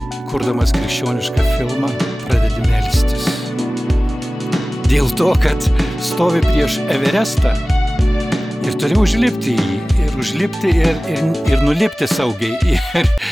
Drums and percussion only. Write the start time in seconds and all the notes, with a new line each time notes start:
0.12 closed hi-hat
0.29 closed hi-hat
0.43 closed hi-hat
0.61 kick, closed hi-hat
0.74 snare, closed hi-hat
0.93 closed hi-hat
1.06 closed hi-hat
1.24 closed hi-hat
1.37 kick, closed hi-hat
1.56 closed hi-hat
1.69 closed hi-hat
1.88 closed hi-hat
2.00 snare, closed hi-hat
2.20 closed hi-hat
2.31 kick, closed hi-hat
2.50 closed hi-hat
2.64 kick, closed hi-hat
2.82 closed hi-hat
2.94 kick, closed hi-hat
3.15 closed hi-hat
3.27 snare, closed hi-hat
3.46 closed hi-hat
3.59 closed hi-hat
3.77 closed hi-hat
3.90 kick, closed hi-hat
4.09 closed hi-hat
4.22 closed hi-hat
4.40 closed hi-hat
4.52 snare, closed hi-hat
4.72 closed hi-hat
4.84 kick, closed hi-hat
5.03 closed hi-hat
5.17 closed hi-hat
5.35 kick, closed hi-hat
5.48 closed hi-hat
5.67 kick, closed hi-hat
5.79 snare, closed hi-hat
5.98 closed hi-hat
6.11 closed hi-hat
6.29 closed hi-hat
6.42 kick, closed hi-hat
6.61 closed hi-hat
6.75 closed hi-hat
6.93 closed hi-hat
7.05 snare, closed hi-hat
7.25 closed hi-hat
7.37 kick, closed hi-hat
7.55 closed hi-hat
7.70 kick, closed hi-hat
7.87 closed hi-hat
7.99 kick, closed hi-hat
8.20 closed hi-hat
8.32 snare, closed hi-hat
8.51 closed hi-hat
8.64 closed hi-hat
8.82 closed hi-hat
8.95 kick, closed hi-hat
9.14 closed hi-hat
9.27 closed hi-hat
9.45 closed hi-hat
9.57 snare, closed hi-hat
9.89 kick, closed hi-hat
10.08 closed hi-hat
10.22 closed hi-hat
10.40 closed hi-hat
10.53 closed hi-hat
10.72 kick, closed hi-hat
10.84 snare, closed hi-hat
11.04 closed hi-hat
11.16 closed hi-hat
11.35 closed hi-hat
11.48 kick, closed hi-hat
11.67 closed hi-hat
11.80 closed hi-hat
11.98 closed hi-hat
12.10 snare, closed hi-hat
12.30 closed hi-hat
12.42 closed hi-hat
12.60 kick, closed hi-hat
12.75 closed hi-hat
13.04 kick, closed hi-hat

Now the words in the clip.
kurdamas krikščionišką filmą, pradedi melstis. Dėl to, kad stovi prieš Everestą ir turi užlipti į jį, ir užlipti ir, ir, ir nulipti saugiai, ir,